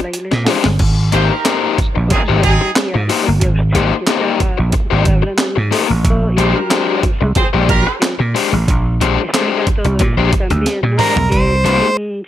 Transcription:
0.00 muted overdriven electric guitar stroke
0.13 closed hi-hat
0.31 slap bass A#2, muted overdriven electric guitar stroke, snare
0.47 overdriven electric guitar G#3 D4 G4 C5, snare, open hi-hat
0.64 slap bass G1, muted overdriven electric guitar stroke, snare
0.79 slap bass G#1, kick, crash
1.12 slap bass G#1, overdriven electric guitar A#3 D#4 G4 C5, horn section D#4 G4 C5, closed hi-hat
1.30 horn section D#4 G4 A#4
1.45 overdriven electric guitar A#3 D#4 G4 C5, snare, clap, closed hi-hat
1.78 muted overdriven electric guitar stroke, muted slap bass stroke, kick, closed hi-hat
1.96 slap bass A#1, muted overdriven electric guitar stroke
2.10 horn section C4 D#4 G#4, muted overdriven electric guitar stroke, muted slap bass stroke, kick, closed hi-hat
2.28 slap bass G#1, overdriven electric guitar A#3 D#4 G4 C5
2.43 horn section C4 D#4 G#4, muted overdriven electric guitar stroke, kick, closed hi-hat
2.61 muted overdriven electric guitar stroke
2.76 muted overdriven electric guitar stroke, snare, clap, closed hi-hat
2.94 slap bass G#2, muted overdriven electric guitar stroke
3.09 overdriven electric guitar A#3 D#4 G4 C5, open hi-hat
3.27 slap bass G1, muted overdriven electric guitar stroke
3.41 slap bass G#1, kick, closed hi-hat
3.75 slap bass G#1, overdriven electric guitar A#3 D#4 G4 C5, closed hi-hat
4.07 overdriven electric guitar A#3 D#4 G4 C5, snare, clap, closed hi-hat
4.40 muted overdriven electric guitar stroke, muted slap bass stroke, kick, closed hi-hat
4.58 slap bass A#1, muted overdriven electric guitar stroke
4.72 muted overdriven electric guitar stroke, muted slap bass stroke, kick, closed hi-hat
4.90 slap bass G#1, overdriven electric guitar A#3 D#4 G4 C5
5.05 muted overdriven electric guitar stroke, kick, closed hi-hat
5.22 muted overdriven electric guitar stroke
5.38 snare, clap, closed hi-hat
5.56 slap bass G#2, muted overdriven electric guitar stroke
5.71 overdriven electric guitar A#3 D#4 G4 C5, open hi-hat
5.89 slap bass A1, muted overdriven electric guitar stroke
6.05 slap bass A#1, kick, closed hi-hat
6.37 slap bass A#1, overdriven electric guitar G#3 D4 G4 C5, horn section C4 G#4 C5, closed hi-hat
6.55 horn section F4 G4 A#4
6.70 overdriven electric guitar G#3 D4 G4 C5, snare, clap, closed hi-hat
7.03 muted overdriven electric guitar stroke, muted slap bass stroke, kick, closed hi-hat
7.21 slap bass C2, muted overdriven electric guitar stroke
7.35 horn section C4 G#4 C5, muted slap bass stroke, muted overdriven electric guitar stroke, kick, closed hi-hat
7.53 slap bass A#1, overdriven electric guitar G#3 D4 G4 C5
7.69 horn section F4 G4 A#4, muted overdriven electric guitar stroke, kick, closed hi-hat
7.87 muted overdriven electric guitar stroke
8.01 muted overdriven electric guitar stroke, snare, clap, closed hi-hat
8.19 slap bass A#2, muted overdriven electric guitar stroke
8.35 overdriven electric guitar G#3 D4 G4 C5, open hi-hat
8.52 slap bass A1, muted overdriven electric guitar stroke
8.68 slap bass A#1, kick, closed hi-hat
9.01 slap bass A#1, overdriven electric guitar G#3 D4 G4 C5, closed hi-hat
9.34 overdriven electric guitar G#3 D4 G4 C5, snare, clap, closed hi-hat
9.67 muted overdriven electric guitar stroke, muted slap bass stroke, kick, closed hi-hat
9.85 slap bass C2, muted overdriven electric guitar stroke, closed hi-hat
9.99 slap bass A#2, muted overdriven electric guitar stroke, kick, closed hi-hat
10.17 slap bass A#1, overdriven electric guitar G#3 D4 G4 C5
10.33 muted overdriven electric guitar stroke, kick, closed hi-hat
10.50 slap bass D2, muted overdriven electric guitar stroke, closed hi-hat
10.66 snare, closed hi-hat
10.83 slap bass A#2, muted overdriven electric guitar stroke
10.98 overdriven electric guitar G#3 D4 G4 C5, harmonica A#4, mid tom, open hi-hat
11.16 slap bass B1, muted overdriven electric guitar stroke, floor tom
11.31 slap bass C2, harmonica C5, kick, closed hi-hat
11.64 slap bass C2, overdriven electric guitar A#3 D#4 G4 C5, closed hi-hat

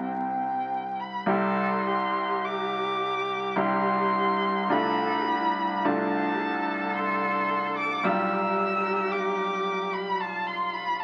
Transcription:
Already playing: grand piano C2 C4 E4 G4, cello C4
0.03 violin G5
1.00 violin B5
1.26 grand piano C2 G3 E4 G4, cello A4, violin C6
1.87 cello G4
2.44 violin D6
3.56 grand piano C2 G3 E4 G4, violin C6
4.69 grand piano C2 A3 D4 F4, cello A4, violin B5
5.29 cello E4
5.85 grand piano C2 A3 D4 F4, cello F4, violin A5
6.41 cello A4
6.96 violin C6
7.78 violin D6
8.03 grand piano B1 G3 F4 G4, cello G4, violin E6
9.12 violin D6
9.93 violin B5
10.20 cello F4, violin A5
10.47 violin C6
10.73 violin B5
11.00 violin A5

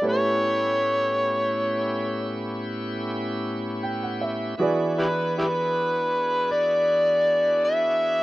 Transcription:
0.02 tonewheel organ A2 B3 C#4 E4 G4, upright piano A3 E4 G4 B4 C#5
0.09 harmonica C#5
3.83 upright piano G5
4.03 upright piano F#5
4.21 upright piano E5
4.58 tonewheel organ E3 B3 D4 F#4 G#4, upright piano E3 F#4 G#4 B4
4.62 upright piano D5
4.99 harmonica E4 G4 B4
5.39 harmonica E4 G4 B4
6.52 harmonica D5
7.65 harmonica E5

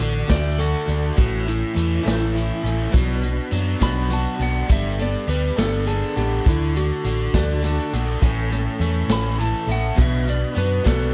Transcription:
Already playing: steel-string acoustic guitar D3, tonewheel organ D4 F#4 A4 D5
0.00 fingered electric bass A1, steel-string acoustic guitar A3 D4 F#4, closed hi-hat
0.28 fingered electric bass D2, steel-string acoustic guitar D3 A3 D4 F#4, electric slide guitar D5, kick, snare, closed hi-hat
0.57 steel-string acoustic guitar D3 A3 D4 F#4, electric slide guitar A4, closed hi-hat
0.86 fingered electric bass D2, steel-string acoustic guitar A3 D4 F#4, closed hi-hat
1.16 fingered electric bass A1, steel-string acoustic guitar A2 E3 A3 C#4 E4, tonewheel organ C#4 E4 A4 C#5, electric slide guitar F#4, kick, closed hi-hat
1.45 steel-string acoustic guitar A3 C#4 E4, electric slide guitar E4, closed hi-hat
1.74 fingered electric bass E2, steel-string acoustic guitar E3 A3 C#4 E4
1.78 closed hi-hat
2.03 fingered electric bass A1, steel-string acoustic guitar A2 E3 A3 C#4 E4
2.07 snare, closed hi-hat
2.33 steel-string acoustic guitar E3 A3 C#4 E4
2.37 closed hi-hat
2.62 fingered electric bass A1, steel-string acoustic guitar A3 C#4 E4, closed hi-hat
2.91 fingered electric bass B1, steel-string acoustic guitar B2 F#3 B3 D4 F#4, tonewheel organ B3 D4 F#4 B4, kick, closed hi-hat
3.23 steel-string acoustic guitar B3 D4 F#4, closed hi-hat
3.51 fingered electric bass F#2, steel-string acoustic guitar F#3 B3 D4 F#4, closed hi-hat
3.80 fingered electric bass B1, steel-string acoustic guitar B2 F#3 B3 D4 F#4, electric slide guitar B5, kick, snare, closed hi-hat
4.08 steel-string acoustic guitar F#3 B3 D4 F#4, closed hi-hat
4.13 electric slide guitar A5
4.37 fingered electric bass B1, steel-string acoustic guitar B3 D4 F#4, closed hi-hat
4.43 electric slide guitar F#5
4.67 fingered electric bass G1, steel-string acoustic guitar G3 B3 D4 A4, tonewheel organ B3 D4 G4 A4, kick, closed hi-hat
4.72 electric slide guitar E5
4.98 steel-string acoustic guitar B3 D4 A4, electric slide guitar D5, closed hi-hat
5.26 fingered electric bass D2, steel-string acoustic guitar G3 B3 D4 A4, electric slide guitar B4, closed hi-hat
5.57 fingered electric bass G1, steel-string acoustic guitar G3 B3 D4 A4, electric slide guitar A4, snare, closed hi-hat
5.86 steel-string acoustic guitar G3 B3 D4 A4, electric slide guitar G#4, closed hi-hat
6.15 fingered electric bass A1, steel-string acoustic guitar B3 D4 A4, electric slide guitar G4, closed hi-hat
6.44 fingered electric bass D2, steel-string acoustic guitar D3 A3 D4 F#4, tonewheel organ A3 D4 F#4 A4, kick, closed hi-hat
6.49 electric slide guitar E4
6.75 steel-string acoustic guitar A3 D4 F#4, electric slide guitar F#4, closed hi-hat
7.04 fingered electric bass A1, steel-string acoustic guitar D3 A3 D4 F#4, closed hi-hat
7.34 fingered electric bass D2, steel-string acoustic guitar D3 A3 D4 F#4, kick, snare, closed hi-hat
7.62 steel-string acoustic guitar D3 A3 D4 F#4, overdriven electric guitar A4, closed hi-hat
7.93 fingered electric bass A#1, steel-string acoustic guitar A3 D4 F#4, closed hi-hat
8.20 fingered electric bass A1, steel-string acoustic guitar A2 E3 A3 C#4 A4, tonewheel organ A3 C#4 E4 A4, kick, closed hi-hat
8.50 steel-string acoustic guitar A3 C#4 A4, closed hi-hat
8.79 fingered electric bass E2, steel-string acoustic guitar E3 A3 C#4 A4, closed hi-hat
9.08 fingered electric bass A1, steel-string acoustic guitar A2 E3 A3 C#4 A4, snare, closed hi-hat
9.12 electric slide guitar B5
9.37 steel-string acoustic guitar E3 A3 C#4 A4, electric slide guitar A5, closed hi-hat
9.67 fingered electric bass A1, steel-string acoustic guitar A3 C#4 A4, overdriven electric guitar E4, closed hi-hat
9.72 electric slide guitar F#5
9.95 fingered electric bass B1, steel-string acoustic guitar B2 F#3 B3 D4 F#4, tonewheel organ B3 D4, kick, closed hi-hat
9.99 tonewheel organ F#4 B4, electric slide guitar E5
10.25 steel-string acoustic guitar B3 D4 F#4, closed hi-hat
10.30 electric slide guitar D5
10.55 fingered electric bass F#2, steel-string acoustic guitar F#3 B3 D4 F#4, electric slide guitar B4, closed hi-hat
10.84 fingered electric bass B1, steel-string acoustic guitar B2 F#3 B3 D4 F#4, electric slide guitar A4, kick, snare, closed hi-hat

